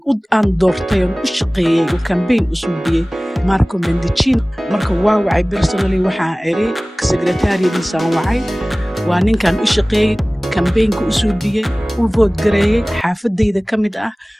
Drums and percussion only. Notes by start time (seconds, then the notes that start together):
0.43 kick
0.91 kick, clap
1.41 kick
1.65 clap
1.89 kick, clap
2.38 kick
2.87 kick, clap
3.36 kick
3.84 kick, clap
4.33 kick
4.82 kick, clap
5.31 kick
5.55 clap
5.79 kick, clap
6.77 clap
7.26 snare
7.39 snare
7.51 snare
7.63 snare
7.74 snare, clap
7.99 snare
8.12 snare
8.24 kick, crash
8.48 open hi-hat
8.72 kick, clap
8.96 clap, open hi-hat
9.21 kick
9.34 finger snap
9.46 open hi-hat
9.70 kick, clap
9.94 open hi-hat
10.19 kick
10.43 open hi-hat
10.67 kick, clap
10.80 finger snap
10.92 open hi-hat
11.16 kick
11.28 clap
11.41 finger snap, open hi-hat
11.65 kick, clap
11.90 open hi-hat
12.14 kick
12.38 open hi-hat
12.62 kick, clap
12.87 clap, open hi-hat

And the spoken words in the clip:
aan doortay oon u shaqeeyey oo cambaign u suubiyey marco mendicino marka waa wacay personally waxaan iri sekretariyadiisaan wacay. Waa ninkan u shaqeeyey cambaynka u suubiyey u vood gareeyey xaafadeyda ka mid ah.